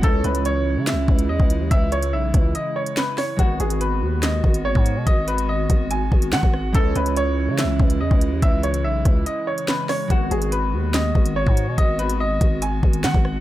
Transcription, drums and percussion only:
0.03 kick, closed hi-hat
0.24 closed hi-hat
0.35 closed hi-hat
0.45 closed hi-hat
0.87 snare, clap, closed hi-hat
1.08 kick
1.19 closed hi-hat
1.40 kick
1.50 closed hi-hat
1.71 kick, closed hi-hat
1.92 closed hi-hat
2.03 closed hi-hat
2.34 kick, cross-stick, closed hi-hat
2.55 closed hi-hat
2.86 closed hi-hat
2.97 snare, clap
3.18 cross-stick, snare, open hi-hat
3.39 kick, closed hi-hat
3.60 closed hi-hat
3.70 closed hi-hat
3.81 closed hi-hat
4.23 snare, clap, closed hi-hat
4.44 kick
4.54 closed hi-hat
4.75 kick
4.86 closed hi-hat
5.07 kick, closed hi-hat
5.28 closed hi-hat
5.38 closed hi-hat
5.70 kick, closed hi-hat
5.91 closed hi-hat
6.12 kick
6.22 closed hi-hat
6.33 snare, clap
6.43 kick
6.54 cross-stick
6.75 kick, closed hi-hat
6.96 closed hi-hat
7.06 closed hi-hat
7.17 closed hi-hat
7.58 snare, clap, closed hi-hat
7.80 kick
7.90 closed hi-hat
8.11 kick
8.21 closed hi-hat
8.42 kick, closed hi-hat
8.63 closed hi-hat
8.74 closed hi-hat
9.05 kick, cross-stick, closed hi-hat
9.26 closed hi-hat
9.58 closed hi-hat
9.68 snare, clap
9.89 cross-stick, snare, open hi-hat
10.10 kick, closed hi-hat
10.31 closed hi-hat
10.42 closed hi-hat
10.52 closed hi-hat
10.94 snare, clap, closed hi-hat
11.15 kick
11.26 closed hi-hat
11.47 kick
11.57 closed hi-hat
11.78 kick, closed hi-hat
11.99 closed hi-hat
12.10 closed hi-hat
12.41 kick, closed hi-hat
12.62 closed hi-hat
12.83 kick
12.93 closed hi-hat
13.04 snare, clap
13.14 kick
13.25 cross-stick

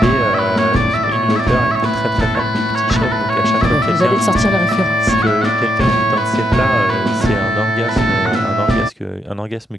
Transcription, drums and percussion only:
0.02 concert bass drum, snare
0.56 snare
0.74 concert bass drum, snare
1.11 snare
1.29 snare
1.47 concert bass drum, snare
1.82 snare
2.18 concert bass drum, snare
2.55 snare
2.72 snare
2.91 concert bass drum, snare
3.44 snare
3.62 concert bass drum, snare
3.99 snare
4.17 snare
4.35 concert bass drum, snare
4.72 snare
5.07 concert bass drum, snare
5.26 snare
5.43 snare
5.62 snare
5.79 concert bass drum, snare
5.97 snare
6.16 snare
6.34 snare
6.52 concert bass drum, snare
6.88 snare
7.06 snare
7.24 concert bass drum, snare
7.96 concert bass drum, snare
8.32 snare
8.68 concert bass drum, snare
8.87 snare

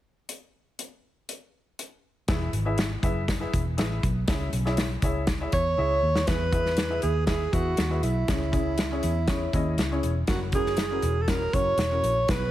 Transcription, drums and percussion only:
0.29 closed hi-hat
0.79 closed hi-hat
1.29 closed hi-hat
1.79 closed hi-hat
2.28 kick, snare, closed hi-hat
2.53 closed hi-hat
2.78 snare, closed hi-hat
3.03 kick, closed hi-hat
3.28 kick, snare, closed hi-hat
3.54 kick, closed hi-hat
3.78 snare, closed hi-hat
4.03 kick, closed hi-hat
4.28 kick, snare, closed hi-hat
4.53 closed hi-hat
4.66 snare
4.77 snare, closed hi-hat
5.02 kick, closed hi-hat
5.27 kick, snare, closed hi-hat
5.52 kick, closed hi-hat
6.16 snare
6.27 kick, snare, closed hi-hat
6.53 kick, closed hi-hat
6.66 snare
6.77 snare, closed hi-hat
7.02 closed hi-hat
7.27 kick, snare, closed hi-hat
7.53 kick, closed hi-hat
7.77 snare, closed hi-hat
8.03 closed hi-hat
8.28 kick, snare, closed hi-hat
8.53 kick, closed hi-hat
8.78 snare, closed hi-hat
9.03 closed hi-hat
9.28 kick, snare, closed hi-hat
9.53 kick, closed hi-hat
9.78 snare, closed hi-hat
10.03 closed hi-hat
10.27 kick, snare, closed hi-hat
10.52 kick, closed hi-hat
10.66 snare
10.77 snare, closed hi-hat
11.02 closed hi-hat
11.28 kick, snare, closed hi-hat
11.53 kick, closed hi-hat
11.78 snare, closed hi-hat
12.04 closed hi-hat
12.28 kick, snare, closed hi-hat

